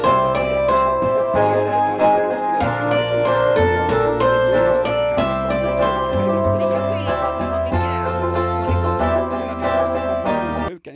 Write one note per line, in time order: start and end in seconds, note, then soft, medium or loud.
0.04 0.97 C2 medium
0.04 0.37 C3 medium
0.04 0.35 G3 medium
0.04 0.37 C4 medium
0.04 0.37 E4 medium
0.04 0.38 G4 medium
0.04 0.34 C5 medium
0.35 0.53 G3 soft
0.35 0.54 C4 medium
0.35 0.53 E4 medium
0.35 0.68 D5 medium
0.40 0.51 G4 medium
0.52 0.69 C4 soft
0.52 0.69 E4 soft
0.52 0.69 G4 soft
0.68 0.85 C3 medium
0.68 0.85 G3 medium
0.68 0.86 C4 medium
0.68 0.86 E4 medium
0.68 0.84 G4 medium
0.68 1.61 C5 medium
0.85 1.01 C4 soft
0.85 1.02 E4 soft
0.85 1.01 G4 soft
1.02 1.32 A1 medium
1.02 1.17 G3 soft
1.02 1.18 C4 medium
1.02 1.18 E4 medium
1.02 1.16 G4 medium
1.17 1.35 C4 soft
1.17 1.34 E4 soft
1.17 1.33 G4 soft
1.34 2.57 G#1 medium
1.34 1.50 G#2 medium
1.34 1.50 D#3 medium
1.34 1.50 G#3 medium
1.34 1.51 C4 medium
1.34 1.51 D#4 medium
1.34 1.49 G#4 medium
1.51 1.65 G#3 soft
1.51 1.66 C4 medium
1.51 1.67 D#4 soft
1.51 1.66 G#4 soft
1.66 1.98 G#3 medium
1.66 1.98 C4 medium
1.66 1.98 D#4 medium
1.66 1.98 G#4 medium
1.98 2.14 G#2 medium
1.98 2.14 D#3 medium
1.98 2.14 G#3 medium
1.98 2.14 C4 medium
1.98 2.13 D#4 medium
1.98 2.12 G#4 medium
2.13 2.29 G#3 soft
2.13 2.29 C4 soft
2.13 2.30 D#4 soft
2.13 2.29 G#4 soft
2.30 2.62 G#3 medium
2.30 2.62 C4 medium
2.30 2.62 D#4 medium
2.30 2.63 G#4 medium
2.60 3.53 A#1 medium
2.60 2.94 A#2 medium
2.60 2.94 D3 medium
2.60 2.93 F3 medium
2.60 2.94 A#3 medium
2.60 2.95 D4 medium
2.60 2.91 F5 medium
2.64 2.95 A#4 medium
2.91 3.10 F3 soft
2.91 3.10 A#3 medium
2.91 3.25 D5 medium
2.96 3.10 D4 medium
2.96 3.09 A#4 medium
3.10 3.25 F3 soft
3.10 3.26 A#3 soft
3.10 3.26 D4 soft
3.10 3.26 A#4 soft
3.25 3.57 A#2 medium
3.25 3.58 D3 medium
3.25 3.57 F3 medium
3.25 3.58 A#3 medium
3.25 3.58 D4 medium
3.25 3.58 A#4 medium
3.25 3.55 C5 medium
3.56 3.87 F2 medium
3.56 3.74 F3 soft
3.56 3.88 A4 medium
3.60 3.75 A#3 medium
3.60 3.74 D4 medium
3.60 3.73 A#4 medium
3.74 3.89 F3 soft
3.74 3.88 A#3 soft
3.74 3.89 D4 soft
3.74 3.90 A#4 soft
3.89 5.13 A#1 medium
3.89 4.05 A#2 medium
3.89 4.05 D3 medium
3.89 4.05 G3 medium
3.89 4.05 A#3 medium
3.89 4.06 D4 medium
3.89 4.04 A4 medium
3.89 4.19 A#4 medium
4.05 4.20 G3 soft
4.05 4.21 A#3 soft
4.05 4.22 D4 soft
4.05 4.21 A4 soft
4.20 4.53 G3 soft
4.20 4.52 A#3 medium
4.20 4.53 D4 soft
4.20 4.53 A4 medium
4.20 4.80 C5 medium
4.52 4.68 A#2 medium
4.52 4.69 D3 medium
4.52 4.69 G3 medium
4.52 4.69 A#3 medium
4.52 4.68 D4 medium
4.52 4.68 A4 medium
4.69 4.84 G3 soft
4.69 4.85 A#3 soft
4.69 4.85 D4 soft
4.69 4.85 A4 soft
4.85 5.16 G3 soft
4.85 5.17 A#3 medium
4.85 5.18 D4 medium
4.85 5.18 A4 medium
4.85 5.18 D5 medium
5.17 6.09 C2 medium
5.17 5.49 C3 medium
5.17 5.47 G3 medium
5.17 5.48 C4 medium
5.17 5.50 E4 medium
5.17 5.50 G4 medium
5.17 5.47 E5 medium
5.48 5.64 G3 medium
5.48 5.65 C4 medium
5.48 5.64 E4 medium
5.48 5.62 G4 medium
5.48 5.79 D5 medium
5.63 5.79 C4 soft
5.63 5.79 E4 soft
5.63 5.80 G4 soft
5.79 5.96 C3 medium
5.79 5.96 G3 medium
5.79 5.96 C4 medium
5.79 5.95 E4 medium
5.79 5.94 G4 medium
5.79 6.73 C5 medium
5.95 6.09 C4 soft
5.95 6.10 E4 soft
5.95 6.11 G4 soft
6.08 6.26 G3 medium
6.08 6.27 C4 medium
6.08 6.28 E4 medium
6.08 6.25 G4 medium
6.13 6.43 G2 medium
6.27 6.61 C4 soft
6.27 6.60 E4 soft
6.27 6.57 G4 soft
6.45 7.05 G2 medium
6.58 6.75 E4 soft
6.58 6.75 G4 medium
6.62 6.75 C4 soft
6.75 7.06 G3 medium
6.75 7.07 C4 medium
6.75 7.07 E4 medium
6.75 7.08 G4 medium
7.06 7.36 D2 medium
7.06 7.23 C3 medium
7.06 7.24 G3 medium
7.06 7.24 C4 medium
7.06 7.22 E4 medium
7.06 7.21 G4 medium
7.22 7.38 C4 soft
7.22 7.39 E4 soft
7.22 7.39 G4 soft
7.38 7.69 E2 medium
7.38 7.71 G3 medium
7.38 7.71 C4 medium
7.38 7.72 E4 medium
7.38 7.73 G4 medium
7.72 8.64 F2 medium
7.72 8.03 F3 medium
7.72 8.04 C4 medium
7.72 8.05 F4 medium
7.72 8.05 A4 medium
8.04 8.20 F3 medium
8.04 8.21 C4 medium
8.04 8.20 F4 medium
8.04 8.18 A4 medium
8.19 8.34 C4 soft
8.19 8.34 F4 soft
8.19 8.34 A4 soft
8.34 8.64 F3 medium
8.34 8.66 C4 medium
8.34 8.66 F4 medium
8.34 8.67 A4 medium
8.65 8.98 F2 medium
8.65 8.82 F3 medium
8.65 8.83 C4 medium
8.65 8.83 F4 medium
8.65 8.81 A4 medium
8.82 8.99 C4 soft
8.82 9.00 F4 soft
8.82 8.99 A4 medium
8.99 10.23 E2 medium
8.99 9.15 E3 medium
8.99 9.16 G3 medium
8.99 9.16 C4 medium
8.99 9.15 E4 medium
8.99 9.14 G4 medium
9.15 9.30 C4 soft
9.15 9.31 E4 soft
9.15 9.31 G4 medium
9.30 9.61 G3 medium
9.30 9.62 C4 medium
9.30 9.62 E4 medium
9.30 9.63 G4 medium
9.62 9.78 E3 medium
9.62 9.79 G3 medium
9.62 9.79 C4 medium
9.62 9.78 E4 medium
9.62 9.76 G4 medium
9.77 9.93 C4 soft
9.77 9.95 E4 soft
9.77 9.94 G4 medium
9.94 10.24 G3 medium
9.94 10.26 C4 medium
9.94 10.26 E4 medium
9.94 10.25 G4 medium
10.25 10.68 D#2 medium
10.25 10.58 D#3 medium
10.25 10.55 G3 medium
10.25 10.56 A#3 medium
10.25 10.57 D#4 medium
10.25 10.58 G4 medium
10.56 10.68 G3 medium
10.56 10.68 A#3 medium
10.56 10.68 D#4 medium
10.56 10.68 G4 medium